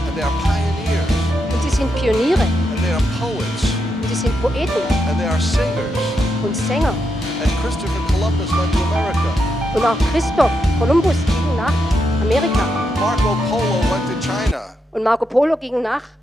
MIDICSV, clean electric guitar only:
0, 0, Header, 1, 2, 480
1, 0, Start_track
1, 0, Key_signature, 1, "major"
1, 0, Tempo, 637349
1, 1292, Time_signature, 4, 2, 24, 8
1, 10933, End_track
2, 0, Start_track
2, 0, Title_t, "Clean electric guitar"
2, 0, Program_c, 0, 27
2, 0, Note_on_c, 0, 43, 78
2, 0, Note_on_c, 0, 52, 88
2, 129, Note_off_c, 0, 43, 0
2, 129, Note_off_c, 0, 52, 0
2, 162, Note_on_c, 0, 43, 66
2, 169, Note_on_c, 0, 52, 71
2, 318, Note_off_c, 0, 43, 0
2, 321, Note_off_c, 0, 52, 0
2, 339, Note_on_c, 0, 43, 75
2, 345, Note_on_c, 0, 50, 75
2, 609, Note_off_c, 0, 43, 0
2, 612, Note_off_c, 0, 50, 0
2, 639, Note_on_c, 0, 43, 64
2, 642, Note_on_c, 0, 50, 71
2, 796, Note_off_c, 0, 43, 0
2, 798, Note_off_c, 0, 50, 0
2, 821, Note_on_c, 0, 43, 72
2, 826, Note_on_c, 0, 52, 85
2, 1090, Note_off_c, 0, 43, 0
2, 1093, Note_off_c, 0, 52, 0
2, 1118, Note_on_c, 0, 43, 76
2, 1122, Note_on_c, 0, 52, 70
2, 1276, Note_off_c, 0, 43, 0
2, 1278, Note_off_c, 0, 52, 0
2, 1289, Note_on_c, 0, 48, 70
2, 1293, Note_on_c, 0, 55, 78
2, 1564, Note_off_c, 0, 48, 0
2, 1566, Note_off_c, 0, 55, 0
2, 1594, Note_on_c, 0, 48, 75
2, 1595, Note_on_c, 0, 55, 80
2, 1754, Note_off_c, 0, 48, 0
2, 1754, Note_off_c, 0, 55, 0
2, 1772, Note_on_c, 0, 48, 77
2, 1773, Note_on_c, 0, 57, 95
2, 2046, Note_off_c, 0, 48, 0
2, 2046, Note_off_c, 0, 57, 0
2, 2071, Note_on_c, 0, 48, 68
2, 2077, Note_on_c, 0, 57, 75
2, 2233, Note_off_c, 0, 48, 0
2, 2235, Note_off_c, 0, 57, 0
2, 2245, Note_on_c, 0, 48, 78
2, 2253, Note_on_c, 0, 55, 70
2, 2522, Note_off_c, 0, 48, 0
2, 2526, Note_off_c, 0, 55, 0
2, 2552, Note_on_c, 0, 48, 60
2, 2557, Note_on_c, 0, 55, 67
2, 2713, Note_off_c, 0, 48, 0
2, 2716, Note_off_c, 0, 55, 0
2, 2734, Note_on_c, 0, 48, 79
2, 2736, Note_on_c, 0, 57, 97
2, 3006, Note_off_c, 0, 48, 0
2, 3007, Note_off_c, 0, 57, 0
2, 3035, Note_on_c, 0, 48, 69
2, 3042, Note_on_c, 0, 57, 70
2, 3195, Note_off_c, 0, 48, 0
2, 3198, Note_off_c, 0, 57, 0
2, 3208, Note_on_c, 0, 48, 75
2, 3214, Note_on_c, 0, 55, 85
2, 3484, Note_off_c, 0, 48, 0
2, 3486, Note_off_c, 0, 55, 0
2, 3509, Note_on_c, 0, 48, 78
2, 3513, Note_on_c, 0, 55, 86
2, 3672, Note_off_c, 0, 48, 0
2, 3674, Note_off_c, 0, 55, 0
2, 3689, Note_on_c, 0, 48, 79
2, 3694, Note_on_c, 0, 57, 90
2, 3964, Note_off_c, 0, 48, 0
2, 3966, Note_off_c, 0, 57, 0
2, 3992, Note_on_c, 0, 48, 75
2, 3994, Note_on_c, 0, 57, 78
2, 4153, Note_off_c, 0, 48, 0
2, 4154, Note_off_c, 0, 57, 0
2, 4166, Note_on_c, 0, 48, 67
2, 4167, Note_on_c, 0, 55, 94
2, 4442, Note_off_c, 0, 48, 0
2, 4443, Note_off_c, 0, 55, 0
2, 4472, Note_on_c, 0, 48, 58
2, 4476, Note_on_c, 0, 55, 77
2, 4633, Note_off_c, 0, 48, 0
2, 4635, Note_off_c, 0, 55, 0
2, 4648, Note_on_c, 0, 48, 78
2, 4651, Note_on_c, 0, 57, 81
2, 4923, Note_off_c, 0, 48, 0
2, 4925, Note_off_c, 0, 57, 0
2, 4956, Note_on_c, 0, 48, 70
2, 4959, Note_on_c, 0, 57, 78
2, 5115, Note_off_c, 0, 48, 0
2, 5117, Note_off_c, 0, 57, 0
2, 5125, Note_on_c, 0, 43, 74
2, 5128, Note_on_c, 0, 50, 76
2, 5402, Note_off_c, 0, 43, 0
2, 5404, Note_off_c, 0, 50, 0
2, 5435, Note_on_c, 0, 43, 77
2, 5440, Note_on_c, 0, 50, 87
2, 5595, Note_off_c, 0, 43, 0
2, 5597, Note_off_c, 0, 50, 0
2, 5611, Note_on_c, 0, 43, 80
2, 5618, Note_on_c, 0, 52, 86
2, 5885, Note_off_c, 0, 43, 0
2, 5888, Note_off_c, 0, 52, 0
2, 5918, Note_on_c, 0, 43, 67
2, 5921, Note_on_c, 0, 52, 77
2, 6076, Note_off_c, 0, 43, 0
2, 6077, Note_off_c, 0, 52, 0
2, 6093, Note_on_c, 0, 43, 79
2, 6095, Note_on_c, 0, 50, 89
2, 6366, Note_off_c, 0, 43, 0
2, 6367, Note_off_c, 0, 50, 0
2, 6402, Note_on_c, 0, 43, 67
2, 6405, Note_on_c, 0, 50, 73
2, 6558, Note_off_c, 0, 43, 0
2, 6560, Note_off_c, 0, 50, 0
2, 6573, Note_on_c, 0, 43, 78
2, 6576, Note_on_c, 0, 52, 100
2, 6846, Note_off_c, 0, 43, 0
2, 6847, Note_off_c, 0, 52, 0
2, 6879, Note_on_c, 0, 43, 73
2, 6885, Note_on_c, 0, 52, 70
2, 7037, Note_off_c, 0, 43, 0
2, 7039, Note_off_c, 0, 52, 0
2, 7057, Note_on_c, 0, 43, 81
2, 7062, Note_on_c, 0, 50, 86
2, 7328, Note_off_c, 0, 43, 0
2, 7330, Note_off_c, 0, 50, 0
2, 7368, Note_on_c, 0, 43, 74
2, 7368, Note_on_c, 0, 50, 83
2, 7521, Note_off_c, 0, 43, 0
2, 7521, Note_off_c, 0, 50, 0
2, 7533, Note_on_c, 0, 43, 74
2, 7538, Note_on_c, 0, 52, 78
2, 7806, Note_off_c, 0, 43, 0
2, 7808, Note_off_c, 0, 52, 0
2, 7843, Note_on_c, 0, 43, 72
2, 7845, Note_on_c, 0, 52, 65
2, 7999, Note_off_c, 0, 43, 0
2, 7999, Note_off_c, 0, 52, 0
2, 8015, Note_on_c, 0, 43, 78
2, 8019, Note_on_c, 0, 50, 89
2, 8287, Note_off_c, 0, 43, 0
2, 8289, Note_off_c, 0, 50, 0
2, 8317, Note_on_c, 0, 43, 65
2, 8319, Note_on_c, 0, 50, 68
2, 8476, Note_off_c, 0, 43, 0
2, 8476, Note_off_c, 0, 50, 0
2, 8494, Note_on_c, 0, 43, 80
2, 8496, Note_on_c, 0, 52, 89
2, 8766, Note_off_c, 0, 43, 0
2, 8767, Note_off_c, 0, 52, 0
2, 8796, Note_on_c, 0, 43, 71
2, 8799, Note_on_c, 0, 52, 75
2, 8955, Note_off_c, 0, 43, 0
2, 8957, Note_off_c, 0, 52, 0
2, 8973, Note_on_c, 0, 50, 71
2, 8978, Note_on_c, 0, 57, 83
2, 9246, Note_off_c, 0, 50, 0
2, 9248, Note_off_c, 0, 57, 0
2, 9277, Note_on_c, 0, 50, 74
2, 9282, Note_on_c, 0, 57, 76
2, 9436, Note_off_c, 0, 50, 0
2, 9438, Note_off_c, 0, 57, 0
2, 9455, Note_on_c, 0, 50, 80
2, 9459, Note_on_c, 0, 59, 84
2, 9727, Note_off_c, 0, 50, 0
2, 9729, Note_off_c, 0, 59, 0
2, 9752, Note_on_c, 0, 50, 79
2, 9759, Note_on_c, 0, 59, 68
2, 9913, Note_off_c, 0, 50, 0
2, 9916, Note_off_c, 0, 59, 0
2, 9924, Note_on_c, 0, 50, 74
2, 9930, Note_on_c, 0, 57, 88
2, 10202, Note_off_c, 0, 50, 0
2, 10204, Note_off_c, 0, 57, 0
2, 10235, Note_on_c, 0, 50, 63
2, 10237, Note_on_c, 0, 57, 82
2, 10394, Note_off_c, 0, 50, 0
2, 10396, Note_off_c, 0, 57, 0
2, 10407, Note_on_c, 0, 50, 74
2, 10408, Note_on_c, 0, 59, 91
2, 10683, Note_off_c, 0, 50, 0
2, 10684, Note_off_c, 0, 59, 0
2, 10706, Note_on_c, 0, 50, 73
2, 10711, Note_on_c, 0, 59, 80
2, 10870, Note_off_c, 0, 50, 0
2, 10873, Note_off_c, 0, 59, 0
2, 10888, Note_on_c, 0, 50, 76
2, 10890, Note_on_c, 0, 57, 80
2, 10933, Note_off_c, 0, 50, 0
2, 10933, Note_off_c, 0, 57, 0
2, 10933, End_track
0, 0, End_of_file